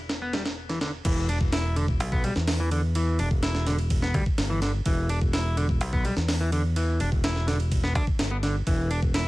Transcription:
0.00 1.02 E1 medium
0.09 snare medium
0.09 ride medium
0.22 0.32 B3 loud
0.33 0.42 G3 medium
0.33 snare loud
0.33 ride medium
0.45 snare loud
0.45 ride medium
0.69 0.80 E3 medium
0.69 snare soft
0.69 ride medium
0.81 0.90 D3 medium
0.81 snare loud
0.81 ride medium
1.05 2.00 E1 loud
1.05 1.28 E3 medium
1.05 kick loud
1.05 crash medium
1.05 ride medium
1.29 1.38 D4 medium
1.29 ride medium
1.41 kick medium
1.52 1.75 E4 medium
1.52 snare loud
1.52 ride medium
1.76 1.85 D3 loud
1.76 ride medium
1.88 kick medium
2.00 2.30 B1 medium
2.00 ride medium
2.12 2.23 B3 loud
2.12 kick loud
2.24 2.33 G3 medium
2.24 ride medium
2.36 3.21 E2 medium
2.36 snare medium
2.48 snare loud
2.48 open hi-hat medium
2.60 2.71 E3 loud
2.71 2.80 D3 loud
2.71 ride medium
2.95 3.18 E3 medium
2.95 ride medium
3.19 4.14 E1 medium
3.19 3.28 D4 medium
3.19 ride medium
3.31 kick loud
3.43 3.66 E4 medium
3.43 snare loud
3.43 ride medium
3.55 snare soft
3.67 3.75 D3 loud
3.67 snare medium
3.67 ride medium
3.79 ride soft
3.90 kick loud
3.90 ride medium
4.02 4.13 B3 loud
4.02 snare medium
4.14 4.26 D2 loud
4.14 4.23 G3 medium
4.14 kick medium
4.14 ride medium
4.26 muted fingered electric bass stroke soft
4.26 kick loud
4.38 4.80 G1 loud
4.38 snare loud
4.38 ride medium
4.50 4.61 E3 loud
4.62 4.71 D3 loud
4.62 snare medium
4.62 ride medium
4.86 5.81 E1 loud
4.86 5.09 E3 medium
4.86 kick loud
4.86 ride medium
5.09 5.18 D4 medium
5.09 ride medium
5.21 kick loud
5.33 5.56 E4 medium
5.33 snare loud
5.33 ride medium
5.57 5.66 D3 loud
5.57 ride medium
5.69 kick loud
5.81 6.11 B1 medium
5.81 ride medium
5.93 6.04 B3 loud
5.93 kick loud
6.05 6.14 G3 medium
6.05 ride medium
6.17 7.02 E2 medium
6.17 snare medium
6.28 snare loud
6.28 open hi-hat medium
6.41 6.51 E3 loud
6.52 6.61 D3 loud
6.52 ride medium
6.76 6.99 E3 medium
6.76 ride medium
7.00 7.95 E1 medium
7.00 7.09 D4 medium
7.00 ride medium
7.12 kick medium
7.24 7.47 E4 medium
7.24 snare loud
7.24 ride medium
7.36 snare soft
7.48 7.57 D3 loud
7.48 snare medium
7.48 ride medium
7.60 ride soft
7.72 kick loud
7.72 ride medium
7.84 7.94 B3 loud
7.84 snare medium
7.95 8.07 D2 loud
7.95 8.04 D4 loud
7.95 kick medium
7.95 ride medium
8.07 muted fingered electric bass stroke soft
8.07 kick loud
8.19 8.61 G1 loud
8.19 snare loud
8.19 ride medium
8.31 8.36 B3 medium
8.43 8.54 D3 loud
8.43 snare medium
8.43 ride medium
8.67 9.28 E1 loud
8.67 8.90 E3 medium
8.67 kick loud
8.67 ride medium
8.91 8.99 D4 medium
8.91 ride medium
9.03 kick medium
9.14 9.28 E4 medium
9.14 snare loud
9.14 ride medium

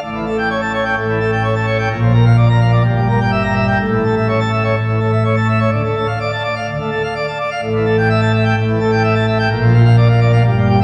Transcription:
0.02 0.95 A1 medium
0.02 0.95 A2 medium
0.15 0.25 E3 medium
0.27 0.37 A4 medium
0.38 0.49 G5 medium
0.50 0.60 C#5 medium
0.62 0.72 A5 loud
0.74 0.84 C#5 medium
0.85 0.95 G5 medium
0.97 1.88 A1 medium
0.97 1.88 A2 medium
1.09 1.19 E3 medium
1.20 1.31 A4 medium
1.32 1.43 G5 medium
1.44 1.54 C#5 medium
1.55 1.66 A5 medium
1.67 1.77 C#5 medium
1.78 1.89 G5 medium
1.90 2.82 A#1 loud
1.90 2.82 A#2 loud
2.02 2.13 F3 medium
2.13 2.24 A#4 medium
2.25 2.36 F5 medium
2.37 2.48 D5 medium
2.49 2.60 A#5 loud
2.61 2.72 F5 medium
2.72 2.83 D5 medium
2.84 3.77 G1 loud
2.84 3.77 G2 loud
2.96 3.07 G3 medium
3.08 3.19 A#4 medium
3.20 3.31 G5 medium
3.32 3.43 E5 medium
3.43 3.54 A#5 loud
3.55 3.66 E5 medium
3.67 3.78 G5 medium
3.80 4.74 A1 medium
3.80 4.74 A2 medium
3.92 4.03 E3 medium
4.04 4.15 A4 medium
4.16 4.27 E5 medium
4.29 4.40 C#5 medium
4.40 4.51 A5 medium
4.52 4.63 E5 medium
4.64 4.75 C#5 medium
4.76 5.70 A1 medium
4.76 5.70 A2 medium
4.88 4.99 E3 medium
5.00 5.11 A4 medium
5.12 5.23 E5 medium
5.24 5.35 C#5 medium
5.36 5.47 A5 medium
5.48 5.59 E5 medium
5.59 5.70 C#5 medium
5.71 5.82 D2 medium
5.71 5.82 D3 medium
5.83 5.95 A3 medium
5.95 6.07 A4 medium
6.07 6.19 F5 medium
6.20 6.31 D5 medium
6.32 6.43 A5 medium
6.44 6.55 D5 medium
6.56 6.67 F5 medium
6.68 6.78 D2 medium
6.68 6.78 D3 medium
6.79 6.90 A3 medium
6.91 7.02 A4 medium
7.03 7.14 F5 medium
7.16 7.26 D5 medium
7.27 7.38 A5 medium
7.39 7.50 D5 medium
7.51 7.61 F5 medium
7.62 8.54 A1 medium
7.62 8.54 A2 loud
7.75 7.85 E3 medium
7.86 7.97 A4 medium
7.98 8.09 G5 medium
8.10 8.20 E5 medium
8.21 8.32 A5 loud
8.33 8.44 E5 medium
8.45 8.56 G5 medium
8.56 9.48 A1 loud
8.56 9.48 A2 loud
8.68 8.79 E3 medium
8.80 8.91 A4 medium
8.91 9.02 G5 medium
9.03 9.14 E5 medium
9.15 9.26 A5 loud
9.27 9.38 E5 loud
9.39 9.49 G5 medium
9.50 10.41 A#1 loud
9.50 10.42 A#2 loud
9.62 9.73 F3 medium
9.74 9.84 F4 loud
9.85 9.96 F5 loud
9.97 10.08 D5 loud
10.09 10.20 F5 medium
10.21 10.32 D5 loud
10.33 10.43 F5 medium
10.45 10.83 G1 loud
10.45 10.83 G2 loud
10.58 10.68 G3 medium
10.69 10.79 G4 medium

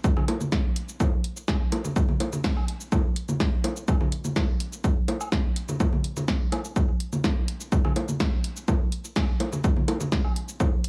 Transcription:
0.04 kick loud
0.04 cabasa soft
0.17 low conga medium
0.17 high woodblock medium
0.28 closed hi-hat medium
0.28 low bongo medium
0.41 low conga medium
0.41 cabasa soft
0.52 kick loud
0.52 snare medium
0.52 cabasa soft
0.76 closed hi-hat medium
0.89 cabasa soft
1.00 kick loud
1.00 low bongo medium
1.00 cabasa soft
1.24 closed hi-hat medium
1.37 cabasa soft
1.48 kick loud
1.48 snare medium
1.48 cabasa soft
1.48 high woodblock medium
1.72 closed hi-hat medium
1.72 low bongo medium
1.85 low conga medium
1.85 cabasa soft
1.96 kick loud
1.96 cabasa soft
2.09 low conga medium
2.20 closed hi-hat medium
2.20 low bongo medium
2.33 low conga medium
2.33 cabasa soft
2.44 kick loud
2.44 snare medium
2.44 cabasa soft
2.57 high woodblock medium
2.68 closed hi-hat medium
2.81 cabasa soft
2.92 kick loud
2.92 low bongo medium
2.92 cabasa soft
3.16 closed hi-hat medium
3.29 low conga medium
3.29 cabasa soft
3.40 kick loud
3.40 snare medium
3.40 cabasa soft
3.64 closed hi-hat medium
3.64 low bongo medium
3.77 cabasa medium
3.88 kick loud
3.88 cabasa soft
3.88 high woodblock medium
4.01 low conga medium
4.12 closed hi-hat medium
4.25 low conga medium
4.25 cabasa soft
4.36 kick loud
4.36 snare medium
4.36 low bongo medium
4.36 cabasa soft
4.60 closed hi-hat medium
4.73 cabasa soft
4.84 kick loud
4.84 cabasa soft
5.08 closed hi-hat medium
5.08 low bongo medium
5.21 cabasa soft
5.21 high woodblock medium
5.32 kick loud
5.32 snare medium
5.32 cabasa soft
5.56 closed hi-hat medium
5.69 low conga medium
5.69 cabasa medium
5.80 kick loud
5.80 low bongo medium
5.80 cabasa soft
5.93 low conga medium
6.04 closed hi-hat medium
6.17 low conga medium
6.17 cabasa medium
6.28 kick loud
6.28 snare medium
6.28 cabasa soft
6.52 closed hi-hat medium
6.52 low bongo medium
6.52 high woodblock medium
6.65 cabasa medium
6.76 kick loud
6.76 cabasa soft
7.00 closed hi-hat medium
7.13 low conga medium
7.13 cabasa medium
7.24 kick loud
7.24 snare medium
7.24 low bongo medium
7.24 cabasa soft
7.48 closed hi-hat medium
7.61 cabasa medium
7.72 kick loud
7.72 cabasa soft
7.85 low conga medium
7.85 high woodblock medium
7.96 closed hi-hat medium
7.96 low bongo medium
8.09 low conga medium
8.09 cabasa medium
8.20 kick loud
8.20 snare medium
8.20 cabasa soft
8.44 closed hi-hat medium
8.57 cabasa soft
8.68 kick loud
8.68 low bongo medium
8.68 cabasa soft
8.92 closed hi-hat medium
9.05 cabasa medium
9.16 kick loud
9.16 snare medium
9.16 cabasa soft
9.16 high woodblock medium
9.40 closed hi-hat medium
9.40 low bongo medium
9.53 low conga medium
9.53 cabasa medium
9.64 kick loud
9.64 cabasa soft
9.77 low conga medium
9.88 closed hi-hat medium
9.88 high bongo medium
9.88 low bongo medium
10.00 low conga medium
10.00 cabasa medium
10.12 kick loud
10.12 snare medium
10.12 cabasa soft
10.24 high woodblock medium
10.36 closed hi-hat medium
10.49 cabasa medium
10.60 kick loud
10.60 low bongo medium
10.60 cabasa soft
10.84 closed hi-hat medium

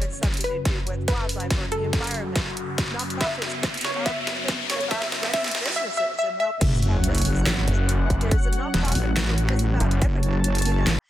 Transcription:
0.00 5.72 F#2 medium
0.00 5.72 C#3 medium
0.00 3.17 C#4 medium
0.00 5.72 F#4 medium
0.00 0.36 C#5 medium
0.00 closed hi-hat medium
0.00 riser medium
0.23 kick medium
0.23 snare soft
0.23 closed hi-hat medium
0.34 closed hi-hat medium
0.37 closed hi-hat medium
0.41 1.00 B4 medium
0.41 closed hi-hat medium
0.41 open hi-hat medium
0.65 kick loud
0.65 snare soft
0.65 closed hi-hat medium
0.87 closed hi-hat medium
1.08 1.63 B4 medium
1.08 kick medium
1.08 snare medium
1.08 closed hi-hat medium
1.29 open hi-hat medium
1.40 closed hi-hat soft
1.50 kick loud
1.50 snare medium
1.50 closed hi-hat medium
1.72 3.12 A4 medium
1.72 closed hi-hat medium
1.93 kick loud
1.93 snare medium
1.93 closed hi-hat medium
2.04 closed hi-hat soft
2.07 closed hi-hat medium
2.11 closed hi-hat medium
2.11 open hi-hat medium
2.36 kick medium
2.36 snare medium
2.36 closed hi-hat medium
2.57 closed hi-hat medium
2.78 kick medium
2.78 snare medium
2.78 closed hi-hat medium
2.99 open hi-hat medium
3.10 closed hi-hat soft
3.21 5.74 B3 medium
3.21 3.76 E5 medium
3.21 kick loud
3.21 snare medium
3.21 closed hi-hat medium
3.42 snare medium
3.42 closed hi-hat soft
3.63 kick loud
3.63 snare medium
3.63 closed hi-hat medium
3.74 closed hi-hat medium
3.77 closed hi-hat medium
3.81 4.04 C#5 medium
3.81 snare medium
3.81 closed hi-hat medium
3.81 open hi-hat medium
4.06 4.61 E5 medium
4.06 kick loud
4.06 snare medium
4.06 closed hi-hat medium
4.27 snare medium
4.27 closed hi-hat medium
4.48 kick medium
4.48 snare medium
4.48 closed hi-hat medium
4.70 4.89 C#5 medium
4.70 snare medium
4.70 open hi-hat medium
4.81 closed hi-hat soft
4.91 5.32 E5 loud
4.91 kick medium
4.91 snare medium
4.91 closed hi-hat medium
5.02 snare medium
5.12 snare medium
5.12 closed hi-hat soft
5.23 snare medium
5.34 5.74 E5 loud
5.34 kick loud
5.34 snare loud
5.34 closed hi-hat medium
5.44 snare medium
5.44 closed hi-hat soft
5.48 closed hi-hat medium
5.51 snare loud
5.51 closed hi-hat medium
5.51 open hi-hat medium
5.66 snare medium
5.76 5.96 E5 loud
5.97 6.17 E5 loud
6.19 6.38 E5 loud
6.40 6.60 E5 loud
6.61 7.45 F#1 loud
6.61 10.99 F#3 medium
6.61 10.99 C#4 medium
6.61 10.99 C#5 medium
6.61 10.00 F#5 medium
6.61 kick loud
6.61 closed hi-hat medium
6.61 crash loud
6.61 sub drop medium
6.82 closed hi-hat medium
7.04 closed hi-hat medium
7.15 closed hi-hat medium
7.18 closed hi-hat medium
7.22 closed hi-hat medium
7.22 open hi-hat medium
7.46 7.66 G#1 medium
7.46 snare loud
7.46 clap medium
7.46 closed hi-hat medium
7.68 8.30 F#1 loud
7.68 closed hi-hat medium
7.89 closed hi-hat medium
8.10 kick medium
8.10 closed hi-hat medium
8.21 closed hi-hat soft
8.31 kick loud
8.31 closed hi-hat medium
8.53 closed hi-hat medium
8.74 8.94 E1 loud
8.74 snare soft
8.74 closed hi-hat medium
8.85 closed hi-hat medium
8.88 closed hi-hat medium
8.92 9.79 A1 loud
8.92 closed hi-hat medium
8.92 open hi-hat medium
9.17 snare loud
9.17 clap medium
9.17 closed hi-hat medium
9.38 closed hi-hat medium
9.49 finger snap medium
9.59 closed hi-hat medium
9.80 10.00 F#1 medium
9.80 closed hi-hat medium
9.91 closed hi-hat soft
10.02 10.85 F#1 loud
10.02 10.99 A5 medium
10.02 kick loud
10.02 closed hi-hat medium
10.23 closed hi-hat soft
10.44 closed hi-hat medium
10.55 closed hi-hat medium
10.58 closed hi-hat medium
10.62 closed hi-hat medium
10.62 open hi-hat medium
10.87 10.99 G#1 medium
10.87 snare loud
10.87 clap medium
10.87 closed hi-hat medium

